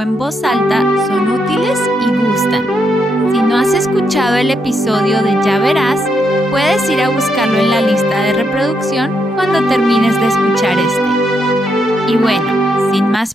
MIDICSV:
0, 0, Header, 1, 3, 480
1, 0, Start_track
1, 0, Key_signature, 1, "major"
1, 0, Tempo, 560748
1, 383, Time_signature, 4, 2, 24, 8
1, 11262, End_track
2, 0, Start_track
2, 0, Title_t, "Analog synth lead"
2, 0, Program_c, 0, 81
2, 384, Note_on_c, 0, 67, 107
2, 1000, Note_off_c, 0, 67, 0
2, 1000, Note_on_c, 0, 66, 107
2, 1341, Note_on_c, 0, 71, 115
2, 1354, Note_off_c, 0, 66, 0
2, 1814, Note_off_c, 0, 71, 0
2, 1819, Note_on_c, 0, 71, 111
2, 2267, Note_off_c, 0, 71, 0
2, 2297, Note_on_c, 0, 69, 107
2, 2746, Note_off_c, 0, 69, 0
2, 2779, Note_on_c, 0, 67, 84
2, 3395, Note_off_c, 0, 67, 0
2, 3395, Note_on_c, 0, 66, 84
2, 3706, Note_off_c, 0, 66, 0
2, 4222, Note_on_c, 0, 67, 101
2, 5148, Note_off_c, 0, 67, 0
2, 5182, Note_on_c, 0, 72, 106
2, 5628, Note_off_c, 0, 72, 0
2, 5663, Note_on_c, 0, 72, 111
2, 6109, Note_off_c, 0, 72, 0
2, 6143, Note_on_c, 0, 74, 123
2, 6626, Note_on_c, 0, 72, 101
2, 6639, Note_off_c, 0, 74, 0
2, 7584, Note_off_c, 0, 72, 0
2, 8065, Note_on_c, 0, 67, 112
2, 9025, Note_on_c, 0, 71, 113
2, 9038, Note_off_c, 0, 67, 0
2, 9500, Note_off_c, 0, 71, 0
2, 9505, Note_on_c, 0, 71, 109
2, 9985, Note_on_c, 0, 69, 113
2, 9998, Note_off_c, 0, 71, 0
2, 10464, Note_off_c, 0, 69, 0
2, 10468, Note_on_c, 0, 67, 88
2, 11262, Note_off_c, 0, 67, 0
2, 11262, End_track
3, 0, Start_track
3, 0, Title_t, "Analog synth pad"
3, 0, Program_c, 1, 89
3, 0, Note_on_c, 1, 50, 86
3, 0, Note_on_c, 1, 57, 78
3, 0, Note_on_c, 1, 66, 78
3, 0, Note_on_c, 1, 69, 95
3, 347, Note_off_c, 1, 50, 0
3, 363, Note_off_c, 1, 57, 0
3, 363, Note_off_c, 1, 66, 0
3, 363, Note_off_c, 1, 69, 0
3, 382, Note_on_c, 1, 55, 77
3, 382, Note_on_c, 1, 67, 96
3, 383, Note_on_c, 1, 50, 87
3, 383, Note_on_c, 1, 59, 81
3, 4188, Note_off_c, 1, 59, 0
3, 4224, Note_on_c, 1, 60, 76
3, 8029, Note_off_c, 1, 60, 0
3, 8061, Note_on_c, 1, 59, 81
3, 11262, Note_off_c, 1, 50, 0
3, 11262, Note_off_c, 1, 55, 0
3, 11262, Note_off_c, 1, 59, 0
3, 11262, Note_off_c, 1, 67, 0
3, 11262, End_track
0, 0, End_of_file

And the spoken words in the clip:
en voz alta son útiles y gustan. Si no has escuchado el episodio de Ya verás, puedes ir a buscarlo en la lista de reproducción cuando termines de escuchar este. Y bueno, sin más